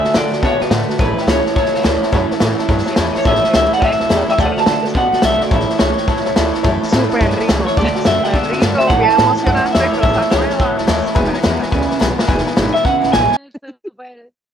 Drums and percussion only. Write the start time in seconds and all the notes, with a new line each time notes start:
0.04 snare
0.14 snare, hi-hat pedal
0.33 snare
0.43 kick, snare
0.61 snare
0.71 snare, hi-hat pedal
0.90 snare
0.99 kick, snare
1.18 snare
1.28 snare, hi-hat pedal
1.46 snare
1.56 kick, snare
1.65 snare
1.75 snare
1.84 snare, hi-hat pedal
2.03 snare
2.13 kick, snare
2.31 snare
2.40 snare, hi-hat pedal
2.58 snare
2.68 kick, snare
2.78 snare
2.86 snare
2.96 snare, hi-hat pedal
3.15 snare
3.25 kick, snare
3.35 snare
3.44 snare
3.54 snare, hi-hat pedal
3.72 snare
3.82 kick, snare
3.91 snare
4.00 snare
4.10 snare, hi-hat pedal
4.29 snare
4.39 kick, snare
4.57 snare
4.66 snare, hi-hat pedal
4.85 snare
4.95 kick, snare
5.13 snare
5.22 snare, hi-hat pedal
5.41 snare
5.50 kick, snare
5.60 snare
5.69 snare
5.79 snare, hi-hat pedal
5.97 snare
6.07 kick, snare
6.16 snare
6.25 snare
6.36 snare, hi-hat pedal
6.54 snare
6.64 kick, snare
6.82 snare
6.93 snare, hi-hat pedal
7.11 snare
7.20 kick, snare
7.30 snare
7.39 snare
7.49 snare, hi-hat pedal
7.67 snare
7.77 kick, snare
7.87 snare
7.95 snare
8.05 snare, hi-hat pedal
8.24 snare
8.34 kick, snare
8.42 snare
8.52 snare
8.62 snare, hi-hat pedal
8.79 snare
8.89 kick, snare
9.09 snare
9.18 snare, hi-hat pedal
9.36 snare
9.46 kick, snare
9.55 snare
9.65 snare
9.75 snare, hi-hat pedal
9.92 snare
10.03 kick, snare
10.12 snare
10.21 snare
10.31 snare, hi-hat pedal
10.50 snare
10.60 kick, snare
10.78 snare
10.88 snare, hi-hat pedal
11.06 snare
11.15 kick, snare
11.24 snare
11.34 snare
11.44 snare, hi-hat pedal
11.62 snare
11.72 kick, snare
11.81 snare
11.91 snare
12.01 snare, hi-hat pedal
12.19 snare
12.28 kick, snare
12.38 snare
12.46 snare
12.57 snare, hi-hat pedal
12.75 snare
12.85 kick, snare
13.03 snare
13.13 snare, hi-hat pedal
13.32 snare